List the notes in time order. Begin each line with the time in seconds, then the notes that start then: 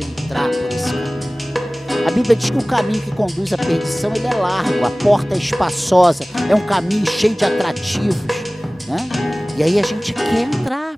0.01 open hi-hat, high bongo, shaker
0.18 D#2, kick, open hi-hat, shaker
0.35 B3 C#4 D#4 F#4 B4, high conga
0.52 high bongo, shaker
0.70 F#1, open hi-hat, low conga, shaker
0.83 C#2 B3 C#4, kick, open hi-hat
0.87 D#4 E4 G#4, shaker
1.05 open hi-hat
1.21 kick, shaker
1.40 open hi-hat, shaker
1.56 cross-stick, open hi-hat, shaker
1.74 open hi-hat
1.88 B3 C#4 D#4 E4 G#4, shaker
2.09 open hi-hat, shaker
2.23 B1, open hi-hat, shaker
2.44 low conga
2.59 C#2, kick, shaker
2.78 cross-stick, open hi-hat, shaker
2.94 open hi-hat, shaker
3.12 kick
3.28 shaker
3.47 open hi-hat, shaker
3.58 B3 C#4 D#4, kick
3.62 C#2 E4 G#4, open hi-hat, shaker
3.81 open hi-hat
3.97 kick, shaker
4.15 open hi-hat, shaker
4.31 cross-stick, open hi-hat, shaker
4.50 open hi-hat
4.64 B3 C#4 D#4 E4 G#4, shaker
4.84 open hi-hat, shaker
5.00 C#2, open hi-hat, low conga, shaker
5.34 kick, shaker
5.53 cross-stick, open hi-hat, shaker
5.69 open hi-hat, shaker
5.88 kick
6.04 shaker
6.21 open hi-hat, shaker
6.34 G#1 A#3 B3 D#4, kick, open hi-hat, shaker
6.40 F#4 G#4
6.56 open hi-hat
6.72 kick, shaker
6.91 open hi-hat, shaker
7.07 cross-stick, open hi-hat, shaker
7.26 open hi-hat
7.40 A#3 B3 D#4 G#4, shaker
7.60 open hi-hat, shaker
7.76 F#1, open hi-hat, shaker
7.95 low conga
8.11 G#1, kick, shaker
8.29 cross-stick, open hi-hat, shaker
8.45 open hi-hat, shaker
8.64 kick
8.80 shaker
8.98 open hi-hat, shaker
9.11 G#1 A#3 B3 D#4, kick, open hi-hat, shaker
9.16 F#4 G#4
9.33 open hi-hat
9.49 kick, shaker
9.67 open hi-hat, shaker
9.83 cross-stick, open hi-hat, shaker
10.02 open hi-hat
10.16 A#3 B3 D#4 F#4, shaker
10.20 G#4
10.36 open hi-hat, shaker
10.52 G#1, open hi-hat, low conga, shaker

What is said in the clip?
entrar por esse caminho. A Bíblia diz que o caminho que conduz à perdição ele é largo, a porta é espaçosa, é um caminho cheio de atrativos, né? E aí a gente quer entrar